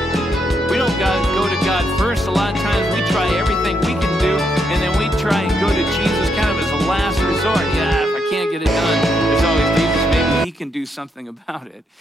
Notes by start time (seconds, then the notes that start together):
Already playing: E1 E3 G#3 G#4 A4
0.13 E1 E3 G#3 C#4 G#4, snare, closed hi-hat
0.31 E1 E3 G#3 B4, kick, closed hi-hat
0.50 E1 E3 G#3 C#4, kick, closed hi-hat
0.69 E3 G#3 B4, closed hi-hat
0.87 B1 E3 G#3 G#4 B4, snare, closed hi-hat
1.05 G#1 E3 G#3 C#4 C#5, kick, closed hi-hat
1.16 snare
1.24 F#1 F#2 C#3 F#3, kick, closed hi-hat
1.42 F#1 F#2 C#3 G#4 D5, snare, closed hi-hat
1.61 F#1 F#2 C#3 C#4 C#5, snare, closed hi-hat
1.80 F#1 F#2 C#3 F#3, kick, closed hi-hat
1.98 F#1 F#2 C#3 C#4, kick, closed hi-hat
2.17 F#1 F#2 C#3 A3, kick, closed hi-hat
2.35 G#1 F#2 C#3 G#4, snare, closed hi-hat
2.54 F#2 C#3 C#4 C#5, snare
2.73 A1 A2 F#3 A3 E5, kick, closed hi-hat
2.91 A1 A2 F#3 C#5 D5, closed hi-hat
3.10 A1 A2 F#3 F#4 C#5, snare, closed hi-hat
3.28 A1 A2 F#3 A3 E5, kick, closed hi-hat
3.46 A1 A2 F#3 F#4, kick, closed hi-hat
3.65 A2 F#3 E4, closed hi-hat
3.82 E2 A2 F#3 C#5, snare, closed hi-hat
4.02 E2 A2 F#3 F#4 C#5, kick, closed hi-hat
4.12 snare
4.20 D2 D3 A3 D4 E5, kick, closed hi-hat
4.38 D2 D3 A3 A4 D5, snare, closed hi-hat
4.57 D2 D3 A3 D4 C#5, snare, closed hi-hat
4.75 D2 D3 E3 A3 E5, kick, closed hi-hat
4.94 D2 D3 A3 D4, kick, closed hi-hat
5.12 D2 D3 A3, kick, closed hi-hat
5.30 F#2 D3 A3 A4, snare, closed hi-hat
5.49 D3 A3 D4 A4, kick, closed hi-hat
5.68 E1 E3 G#3 C#4 C#5, kick, closed hi-hat
5.86 E1 E3 G#3 G#4 B4, closed hi-hat
6.05 E1 E3 G#3 C#4 A4, snare, closed hi-hat
6.24 E1 E3 G#3 C#5, kick, closed hi-hat
6.42 E1 E3 G#3 C#4, kick, closed hi-hat
6.47 C#5
6.61 E3 G#3, closed hi-hat
6.79 B1 E3 G#3 G#4, snare, closed hi-hat
6.98 G#1 E3 G#3 C#4, kick, closed hi-hat
7.10 snare
7.16 F#1 F#2 C#3 F#3 A4, kick, closed hi-hat
7.35 F#1 F#2 C#3 G#4, closed hi-hat
7.39 B4
7.53 F#1 F#2 C#3 C#4, snare, closed hi-hat
7.59 A4
7.72 D#2 F#2 C#3 F#3, kick, closed hi-hat
7.78 G#4
7.92 kick, crash
8.65 A1 A2 E3 A3 C#4 E4, kick, crash
8.82 A1 A2 E3 A3 C#4 E4 C#5, crash
9.01 A1 A2 E3 A3 C#4 E4, snare, crash
9.19 A1 A2 E3 A3 C#4 E4, crash
9.39 A1 A2 E3 A3 C#4 E4 E5, kick, crash
9.57 A1 A2 E3 A3 C#4 E4, kick, crash
9.75 A1 A2 E3 A3 C#4 E4 E5, snare, crash
9.94 F#1 A2 E3 A3 C#4 E4 C#5, crash
10.12 E1 E2 B2 E3 G#3 B3 E4 B4, kick, crash
10.30 D2 E2 B2 E3 G#3 B3 E4, crash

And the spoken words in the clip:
We don't go to God first. A lot of times we try everything we can do, and then we try and go to Jesus kind of as a last resort. Yeah, if I can't get it done, there's always Jesus. Maybe He can do something about it.